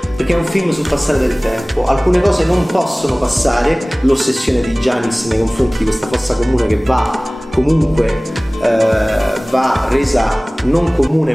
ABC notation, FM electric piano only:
X:1
M:4/4
L:1/16
Q:"Swing 16ths" 1/4=108
K:D
V:1 name="FM electric piano"
[G,B,DF]3 [G,B,DF]3 [G,B,DF]2 [A,B,DF] z2 [A,B,DF] z4 | [A,B,DF]3 [A,B,DF]3 [A,B,DF]2 [G,B,DE] z2 [G,B,DE] z4 | [G,B,DF]3 [G,B,DF]3 [G,B,DF]2 [A,B,DF] z2 [A,B,DF] z4 | [A,B,DF]3 [A,B,DF]3 [A,B,DF]2 [G,B,DE] z2 [G,B,DE]3 [G,B,DE]2 |
[G,B,DF]3 [G,B,DF]3 [G,B,DF]2 [A,B,DF] z2 [A,B,DF] z4 |]